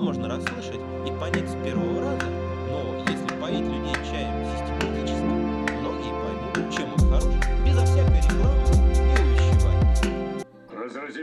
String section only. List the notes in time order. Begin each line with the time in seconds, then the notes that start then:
0.03 F2 C3 G3 F4 C5
3.51 D2 D3 A3 A4
6.99 F4 G4 C5 G5